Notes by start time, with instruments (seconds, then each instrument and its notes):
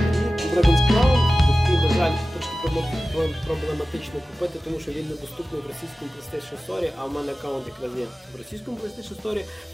Already playing: fingered electric bass E1, horn section E3 G#3 D#4 E4 G#4
0.13 closed hi-hat
0.38 closed hi-hat
0.52 closed hi-hat
0.63 fingered electric bass B1, lead electric guitar G#5, kick, closed hi-hat
0.87 clean electric guitar E3 G#3 B3 D#4, lead electric guitar B5, snare, closed hi-hat
1.03 fingered electric bass E1, lead electric guitar G#5, kick, closed hi-hat
1.14 lead electric guitar B5, closed hi-hat
1.30 lead electric guitar G#5
1.40 fingered electric bass E1, kick, closed hi-hat
1.53 closed hi-hat
1.65 lead electric guitar G#5, closed hi-hat
1.89 clean electric guitar E3 G#3 B3 D#4, snare, closed hi-hat
2.04 closed hi-hat
2.16 closed hi-hat
2.41 lead electric guitar B5, closed hi-hat
2.66 fingered electric bass B1, lead electric guitar G#5, kick, closed hi-hat
2.81 lead electric guitar F#5, closed hi-hat
2.91 clean electric guitar E3 G#3 B3 D#4, lead electric guitar E5, snare, closed hi-hat
3.06 fingered electric bass E1, lead electric guitar D#5, kick, closed hi-hat
3.17 fingered electric bass E1, lead electric guitar C#5, closed hi-hat
3.34 lead electric guitar G4
3.42 fingered electric bass D#2, horn section G3 C#4 G4, lead electric guitar G4, kick, closed hi-hat
3.57 closed hi-hat
3.69 closed hi-hat
3.93 clean electric guitar D#3 A#3 C#4 G4, snare, closed hi-hat
4.19 closed hi-hat
4.33 snare
4.44 closed hi-hat
4.58 closed hi-hat
4.70 fingered electric bass A#1, kick, closed hi-hat
4.95 clean electric guitar D#3 A#3 C#4 G4, snare, closed hi-hat
5.09 fingered electric bass A#1, kick, closed hi-hat
5.20 lead electric guitar C#6, closed hi-hat
5.38 lead electric guitar B5
5.46 fingered electric bass G#1, horn section G#3 B3 F#4 G#4, lead electric guitar G#5, kick, closed hi-hat
5.60 lead electric guitar B5, closed hi-hat
5.72 lead electric guitar G#5, closed hi-hat
5.87 lead electric guitar F#5
5.96 clean electric guitar G#3 D#4 F#4 B4, lead electric guitar D#5, snare, closed hi-hat
6.11 closed hi-hat
6.22 lead electric guitar G5, closed hi-hat
6.37 snare
6.47 fingered electric bass D#2, horn section G3 C#4 D#4 G4, snare
6.62 snare
6.72 fingered electric bass A#1, snare
6.87 snare
6.97 clean electric guitar D#3 A#3 C#4 G4, snare
7.12 fingered electric bass D#2, snare
7.24 fingered electric bass D#2, snare
7.38 snare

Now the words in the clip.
І Dragon's Crown, який, на жаль, трошки проблематично купити, тому що він недоступний в російському PlayStation Store, а в мене аккаунт якраз є в російському PlayStation Store.